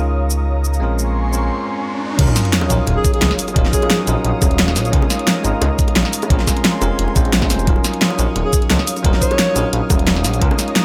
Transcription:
Already playing: analog synth bass C#2, tine electric piano G#3 C#4 D#4 F4 A#4, analog synth pad C#5 F5 A#5 D#6, riser
0.30 cabasa
0.65 cabasa
0.74 cabasa
0.80 analog synth bass A#1, tine electric piano G#3 C4 C#4 F4 A#4, analog synth pad G#5 C6 C#6
0.99 cabasa
1.31 tine electric piano G#3 C4 C#4 F4, cabasa
1.35 tine electric piano A#4
2.17 analog synth bass D#1, tine electric piano F#3 C#4 D#4 F4, analog synth pad C#5 F5 D#6, kick, closed hi-hat, crash, sub drop
2.21 tine electric piano A#4
2.28 high bongo
2.36 snare, closed hi-hat, cabasa
2.45 closed hi-hat
2.53 snare, closed hi-hat
2.61 high bongo
2.68 analog synth bass A#1, tine electric piano F#3 C#4 D#4 F4 A#4, closed hi-hat, cabasa
2.87 analog synth bass D#1, closed hi-hat, high bongo
2.97 alto saxophone G#4
3.04 kick, closed hi-hat, cabasa
3.14 alto saxophone G#4, closed hi-hat
3.22 analog synth bass C#2, snare, closed hi-hat, high bongo
3.31 snare
3.39 open hi-hat, cabasa
3.48 closed hi-hat, high bongo, cabasa
3.54 analog synth bass D#1, tine electric piano F#3 C#4 D#4 F4 A#4, kick, closed hi-hat
3.65 snare
3.73 alto saxophone G#4, kick, closed hi-hat, cabasa
3.82 closed hi-hat, high bongo
3.90 snare, closed hi-hat
4.05 analog synth bass A#1, tine electric piano F#3 C#4 D#4 F4 A#4, closed hi-hat, high bongo, cabasa
4.25 analog synth bass A#1, closed hi-hat
4.42 analog synth bass D#1, kick, closed hi-hat, high bongo, cabasa
4.51 closed hi-hat
4.59 snare, closed hi-hat
4.68 snare, high bongo
4.76 analog synth bass A#1, snare, open hi-hat, cabasa
4.85 closed hi-hat, cabasa
4.91 analog synth bass C#2, tine electric piano G#3 C#4 D#4 F4, analog synth pad A#5, kick, closed hi-hat
4.95 tine electric piano A#4
5.02 high bongo
5.10 snare, closed hi-hat, cabasa
5.19 closed hi-hat
5.27 snare, closed hi-hat, high bongo
5.43 analog synth bass G#1, tine electric piano G#3 C#4 D#4 F4 A#4, closed hi-hat, cabasa
5.62 analog synth bass C#2, closed hi-hat, high bongo
5.79 kick, closed hi-hat, cabasa
5.88 closed hi-hat, high bongo
5.96 analog synth bass A#1, snare, closed hi-hat
6.05 snare
6.13 open hi-hat, cabasa
6.22 closed hi-hat, high bongo, cabasa
6.28 analog synth bass A#1, tine electric piano G#3 C4 C#4 F4, analog synth pad G#5 C6, kick, closed hi-hat
6.32 tine electric piano A#4
6.39 snare
6.47 kick, snare, closed hi-hat, high bongo, cabasa
6.57 closed hi-hat
6.65 snare, closed hi-hat
6.81 analog synth bass F1, tine electric piano G#3 C4 C#4 F4 A#4, closed hi-hat, high bongo, cabasa
6.99 analog synth bass F1, closed hi-hat
7.08 high bongo
7.15 analog synth bass A#1, tine electric piano G#3 C4 C#4 F4 C5, kick, closed hi-hat, cabasa
7.25 closed hi-hat
7.33 snare, closed hi-hat
7.42 kick, snare, high bongo
7.49 analog synth bass F1, tine electric piano G#3 C4 C#4 F4 C5, snare, open hi-hat, cabasa
7.59 closed hi-hat, cabasa
7.65 analog synth bass D#1, tine electric piano F#3 C#4 D#4 F4, analog synth pad C#5 F5 D#6, kick, closed hi-hat
7.69 tine electric piano A#4
7.76 high bongo
7.84 snare, closed hi-hat, cabasa
7.94 closed hi-hat
8.02 snare, closed hi-hat
8.10 high bongo
8.17 analog synth bass A#1, tine electric piano F#3 C#4 D#4 F4 A#4, closed hi-hat, cabasa
8.36 analog synth bass D#1, closed hi-hat, high bongo
8.45 alto saxophone G#4
8.53 kick, closed hi-hat, cabasa
8.62 closed hi-hat
8.70 analog synth bass C#2, snare, closed hi-hat, high bongo
8.79 snare
8.87 open hi-hat, cabasa
8.96 closed hi-hat, high bongo, cabasa
9.02 analog synth bass D#1, tine electric piano F#3 C#4 D#4 F4 A#4, kick, closed hi-hat
9.14 snare
9.22 alto saxophone C#5, kick, closed hi-hat, cabasa
9.31 closed hi-hat, high bongo
9.39 snare, closed hi-hat
9.54 analog synth bass A#1, tine electric piano F#3 C#4 D#4 F4, closed hi-hat, high bongo, cabasa
9.58 tine electric piano A#4
9.73 analog synth bass A#1, closed hi-hat
9.90 analog synth bass D#1, kick, closed hi-hat, high bongo, cabasa
9.99 closed hi-hat
10.07 snare, closed hi-hat
10.16 snare, high bongo
10.24 analog synth bass A#1, snare, open hi-hat, cabasa
10.34 closed hi-hat, cabasa
10.40 analog synth bass C#2, tine electric piano G#3 C#4 D#4 F4 A#4, analog synth pad C#5 A#5 D#6, kick, closed hi-hat
10.51 high bongo
10.59 snare, closed hi-hat, cabasa
10.68 closed hi-hat
10.75 snare, closed hi-hat, high bongo

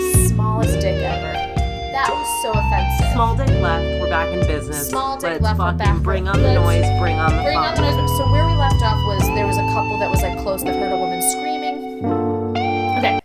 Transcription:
Already playing: fingered electric bass D2, analog synth pad A3 C4 D4, tine electric piano C4 D4 A4 F#5, lead electric guitar F#4
0.14 fingered electric bass A#1, kick, closed hi-hat
0.58 tine electric piano D4 F4
0.63 fingered electric bass D#2, tine electric piano F#4, lead electric guitar D5, kick, closed hi-hat
0.68 tine electric piano G4 A#4
1.10 lead electric guitar F5
1.35 lead electric guitar G5
1.57 lead electric guitar F5, muted fingered electric bass stroke, kick, closed hi-hat
2.05 lead electric guitar A#5, cross-stick, closed hi-hat
2.54 fingered electric bass C2, lead electric guitar A5
2.78 lead electric guitar G5
2.99 fingered electric bass A1, lead electric guitar F5, kick, closed hi-hat
3.44 tine electric piano C4 E4, closed hi-hat
3.48 fingered electric bass D2, tine electric piano F#4, lead electric guitar D5, kick
3.54 tine electric piano A4
4.42 muted fingered electric bass stroke, kick, closed hi-hat
4.90 cross-stick, closed hi-hat
5.40 fingered electric bass E2
5.85 fingered electric bass D2, kick, closed hi-hat
6.33 fingered electric bass G1, tine electric piano B3 D4 F#4, lead electric guitar D5, kick, closed hi-hat
6.39 tine electric piano A4
6.83 lead electric guitar F#5
7.07 lead electric guitar G5
7.28 lead electric guitar F#5, muted fingered electric bass stroke, kick, closed hi-hat
7.75 fingered electric bass E1, tine electric piano C4 D4, lead electric guitar B5, closed hi-hat
7.79 tine electric piano G#4 B4, cross-stick
8.25 fingered electric bass G#1
8.70 fingered electric bass E1, kick, closed hi-hat
9.18 fingered electric bass A1, tine electric piano C4 D#4 G4, kick, closed hi-hat
9.22 tine electric piano A4, lead electric guitar A5
10.14 muted fingered electric bass stroke, kick, closed hi-hat
10.19 lead electric guitar F5
10.62 tine electric piano C4 D4
10.66 tine electric piano F#4 A4, lead electric guitar F#5
12.01 tine electric piano G2 A#3
12.05 analog synth pad G3 A#3 D4 F4 A4, tine electric piano D4 F4
12.11 tine electric piano A4
12.56 lead electric guitar G5
13.03 lead electric guitar G5

